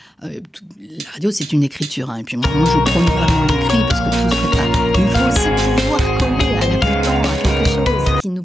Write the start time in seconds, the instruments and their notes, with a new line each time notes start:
1.00 closed hi-hat
1.41 closed hi-hat
1.82 closed hi-hat
2.44 picked electric bass B1, clean electric guitar B2 A#4, kick, closed hi-hat
2.66 clean electric guitar F#3, closed hi-hat
2.86 clean electric guitar D#4 C#5, snare, closed hi-hat
3.07 picked electric bass B1, clean electric guitar D#4 A#4, kick, closed hi-hat
3.17 clean electric guitar F#4
3.28 picked electric bass B1, clean electric guitar D#3, kick, snare, closed hi-hat
3.49 picked electric bass B1, clean electric guitar C#3 A#4, kick, closed hi-hat
3.70 clean electric guitar B2 C#5, closed hi-hat
3.90 picked electric bass A#1, clean electric guitar A#2 F5, kick, closed hi-hat
4.12 clean electric guitar A#3, snare, closed hi-hat
4.32 clean electric guitar C#4 C#5, snare, closed hi-hat
4.52 picked electric bass A#1, clean electric guitar D#4 A#4, kick, snare, closed hi-hat
4.63 clean electric guitar F4
4.74 picked electric bass A#1, clean electric guitar A#2, kick, closed hi-hat
4.94 picked electric bass A#1, clean electric guitar A#3 C#5, kick, closed hi-hat
5.14 picked electric bass A#1, clean electric guitar B3 F5, kick, snare, closed hi-hat
5.27 clean electric guitar C#4
5.36 picked electric bass G#1, clean electric guitar G#2 G#3 C4 F#4 G#4, kick, closed hi-hat
5.57 clean electric guitar G#3, snare, closed hi-hat
5.78 clean electric guitar C4 C5, snare, closed hi-hat
5.99 picked electric bass G#1, clean electric guitar F#4 G#4, kick, closed hi-hat
6.19 picked electric bass G#1, clean electric guitar G#2, kick, closed hi-hat
6.40 picked electric bass G#1, clean electric guitar A#2 G#4, kick, closed hi-hat
6.61 clean electric guitar C3 C5, closed hi-hat
6.82 picked electric bass C#2, clean electric guitar C#3 G#3 B3 D#4 G#4 F5, kick, closed hi-hat
7.03 clean electric guitar G#3, snare, closed hi-hat
7.24 clean electric guitar B3 C#5, snare, closed hi-hat
7.44 picked electric bass C#2, clean electric guitar D#4 A#4, kick, snare, closed hi-hat
7.65 picked electric bass C#2, clean electric guitar G#2, kick, closed hi-hat
7.86 picked electric bass C#2, clean electric guitar G#3 B4, kick, closed hi-hat
8.06 picked electric bass C#2, clean electric guitar B3 D#5, kick, closed hi-hat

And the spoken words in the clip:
Euh, la radio, c'est une écriture, hein, et puis moi, je prône vraiment l'écrit parce que tout se prépare. Mais il faut aussi pouvoir coller à l'air du temps, à quelque chose qui nous